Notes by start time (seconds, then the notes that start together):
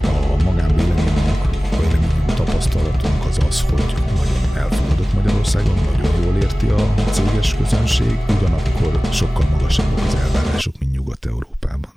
Already playing: F#1 F#4 G#4 A4 E5
0.03 snare, ride
0.14 snare
0.23 ride
0.40 F#1, kick, ride
0.59 ride
0.70 kick
0.79 snare, ride
0.97 F#1, snare, ride
1.07 snare, ride
1.16 snare, ride
1.25 snare, ride
1.35 ride
1.45 kick
1.53 ride
1.63 snare
1.72 C#2, snare, ride
1.82 snare
1.91 E1 G4 D5, kick, ride
2.01 snare
2.10 ride
2.29 snare, ride
2.47 snare, ride
2.66 kick, ride
2.77 snare
2.85 E1, ride
2.95 kick
3.04 snare, ride
3.14 snare
3.23 ride
3.41 E1, kick, ride
3.60 ride
3.69 kick
3.78 snare, ride
3.97 E1, kick, ride
4.07 snare
4.16 open hi-hat
4.26 snare
4.36 ride
4.44 kick
4.54 E1
4.72 B1, snare, ride
4.84 snare
4.91 F#1 F#4 G#4 A4 E5, kick, ride
5.02 snare
5.11 ride
5.28 snare, ride
5.47 kick, ride
5.58 snare
5.66 kick, ride
5.76 snare
5.84 F#1, ride
5.95 kick
6.04 snare, ride
6.14 snare
6.23 ride
6.41 F#1, kick, ride
6.60 ride
6.70 kick
6.78 snare, ride
6.98 F#1, snare, ride
7.07 snare, ride
7.16 snare, ride
7.25 snare, ride
7.35 ride
7.45 kick
7.54 ride
7.64 snare
7.72 C#2, snare, ride
7.82 snare
7.91 E1 G4 D5, kick, ride
8.01 snare
8.10 ride
8.29 snare, ride
8.47 kick, ride
8.57 snare
8.66 kick, ride
8.76 snare
8.84 E1, ride
8.95 kick
9.04 snare, ride
9.13 snare
9.22 ride
9.41 E1, kick, ride
9.60 ride
9.70 kick
9.79 snare, ride
9.97 E1, snare, ride
10.03 snare, ride
10.07 snare, ride
10.16 open hi-hat
10.25 snare
10.34 E2, snare, ride
10.45 snare, ride
10.54 snare, ride